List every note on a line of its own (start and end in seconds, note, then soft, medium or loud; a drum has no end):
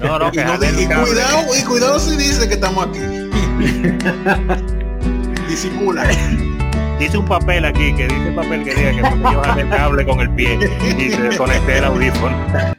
0.00 0.22 D3 medium
0.00 0.24 A3 medium
0.62 0.96 C3 medium
0.62 0.96 E3 medium
0.62 0.96 G3 medium
0.62 0.96 D4 medium
0.62 0.95 G4 medium
0.62 kick medium
0.62 crash medium
0.62 shaker medium
0.96 1.28 G3 soft
0.96 1.29 D4 soft
0.96 1.30 G4 medium
0.96 shaker soft
1.17 shaker soft
1.28 2.35 E3 medium
1.28 2.33 G3 medium
1.28 2.31 D4 medium
1.28 2.30 G4 medium
1.28 finger snap medium
1.28 shaker medium
1.64 shaker soft
1.84 finger snap soft
1.98 kick medium
1.98 shaker medium
2.31 2.64 G3 soft
2.31 2.65 D4 soft
2.31 2.65 G4 soft
2.31 kick medium
2.31 shaker soft
2.53 shaker soft
2.63 2.99 E3 medium
2.63 2.99 G3 medium
2.63 2.98 D4 medium
2.63 finger snap medium
2.63 shaker medium
2.67 2.96 G4 medium
2.98 3.32 G3 soft
2.98 3.33 D4 soft
2.98 3.33 G4 soft
2.98 shaker soft
3.19 shaker soft
3.31 3.66 E2 medium
3.31 3.67 B2 medium
3.31 3.67 E3 medium
3.31 3.67 G3 medium
3.31 3.66 B3 medium
3.31 3.65 F#4 medium
3.31 kick medium
3.31 shaker medium
3.66 3.99 E3 soft
3.66 4.00 G3 soft
3.66 4.01 B3 soft
3.66 4.01 F#4 soft
3.66 shaker soft
3.88 shaker soft
4.00 5.03 E3 medium
4.00 5.02 G3 medium
4.00 5.01 B3 medium
4.00 5.00 F#4 medium
4.00 finger snap medium
4.00 shaker medium
4.35 kick medium
4.35 shaker soft
4.55 finger snap soft
4.68 kick medium
4.68 shaker medium
5.01 5.34 E3 soft
5.01 5.35 G3 soft
5.01 5.36 B3 soft
5.01 5.36 F#4 medium
5.01 kick medium
5.01 shaker soft
5.23 shaker soft
5.35 5.70 E3 medium
5.35 5.71 G3 medium
5.35 5.70 B3 medium
5.35 5.69 F#4 medium
5.35 finger snap loud
5.35 shaker medium
5.70 6.03 E3 soft
5.70 6.03 G3 soft
5.70 6.04 B3 soft
5.70 6.04 F#4 medium
5.70 shaker soft
5.92 shaker soft
6.03 6.50 D2 loud
6.03 6.38 D3 medium
6.03 6.39 A3 medium
6.03 6.38 D4 medium
6.03 6.36 F#4 medium
6.03 6.25 B4 medium
6.03 kick medium
6.03 shaker medium
6.38 6.72 A3 soft
6.38 6.73 D4 soft
6.38 6.72 F#4 medium
6.38 shaker medium
6.59 6.73 C2 medium
6.59 7.05 A4 medium
6.59 shaker soft
6.72 7.01 D2 medium
6.72 8.08 D3 medium
6.72 7.77 A3 medium
6.72 7.75 D4 medium
6.72 7.74 F#4 medium
6.72 finger snap medium
6.72 shaker medium
7.07 7.35 E2 medium
7.07 shaker medium
7.27 finger snap soft
7.40 7.69 D2 medium
7.40 kick medium
7.40 shaker medium
7.74 8.31 D2 medium
7.74 8.08 A3 soft
7.74 8.08 D4 soft
7.74 8.08 F#4 soft
7.74 8.07 B4 medium
7.74 kick medium
7.74 shaker soft
7.96 shaker medium
8.08 8.42 D3 medium
8.08 8.43 A3 medium
8.08 8.42 D4 medium
8.08 8.40 F#4 medium
8.08 8.29 A4 medium
8.08 finger snap loud
8.08 shaker medium
8.42 8.76 A3 soft
8.42 8.76 D4 soft
8.42 8.76 F#4 medium
8.42 8.62 A4 medium
8.42 shaker soft
8.64 shaker soft
8.76 9.21 B1 medium
8.76 9.10 B2 medium
8.76 9.11 F#3 medium
8.76 9.11 A3 medium
8.76 9.09 D4 medium
8.76 9.07 F#4 medium
8.76 8.96 B4 medium
8.76 kick medium
8.76 shaker medium
9.09 9.42 A3 soft
9.09 9.43 D4 soft
9.09 9.43 F#4 medium
9.09 kick medium
9.09 shaker medium
9.30 9.42 A1 medium
9.30 9.75 A4 medium
9.30 shaker medium
9.42 9.72 B1 medium
9.42 10.44 F#3 medium
9.42 10.45 A3 medium
9.42 10.46 D4 medium
9.42 10.44 F#4 medium
9.42 finger snap loud
9.42 shaker medium
9.78 10.06 C2 medium
9.78 kick medium
9.78 shaker medium
9.99 finger snap soft
10.12 10.39 B1 medium
10.12 kick medium
10.12 shaker medium
10.45 11.01 B1 medium
10.45 10.79 A3 soft
10.45 10.80 D4 medium
10.45 10.79 F#4 medium
10.45 10.78 B4 medium
10.45 shaker soft
10.66 shaker soft
10.79 11.13 F#3 medium
10.79 11.13 A3 medium
10.79 11.12 D4 medium
10.79 11.10 F#4 medium
10.79 10.99 B4 medium
10.79 shaker medium
10.99 snare medium
11.11 11.47 A3 soft
11.11 11.46 D4 soft
11.11 11.46 F#4 medium
11.11 11.33 A4 medium
11.11 snare medium
11.11 shaker soft
11.33 snare medium
11.33 shaker soft
11.46 11.80 E2 medium
11.46 11.91 E2 medium
11.46 11.81 B2 medium
11.46 11.81 E3 medium
11.46 11.81 G3 medium
11.46 11.69 D4 medium
11.46 11.81 D4 medium
11.46 11.79 E4 medium
11.46 11.69 G4 medium
11.46 12.73 G4 medium
11.46 11.70 B4 medium
11.46 11.66 B4 medium
11.46 12.73 D5 medium
11.46 11.70 E5 medium
11.46 12.73 B5 medium
11.46 12.73 E6 medium
11.46 kick loud
11.46 crash medium
11.46 shaker medium
11.78 12.42 D4 medium
11.78 12.15 D4 medium
11.78 12.14 E4 medium
11.78 12.42 G4 medium
11.78 12.42 B4 medium
11.78 12.43 D5 medium
11.78 shaker medium
11.82 12.14 E3 soft
11.82 12.15 G3 soft
12.01 12.14 D2 medium
12.01 12.45 A4 medium
12.01 shaker medium
12.14 12.42 E2 medium
12.14 12.73 E2 medium
12.14 12.73 B2 medium
12.14 12.73 E3 medium
12.14 12.73 D4 medium
12.14 12.73 E4 loud
12.14 snare loud
12.14 shaker medium
12.47 12.73 F#2 medium
12.47 shaker medium
12.69 snare soft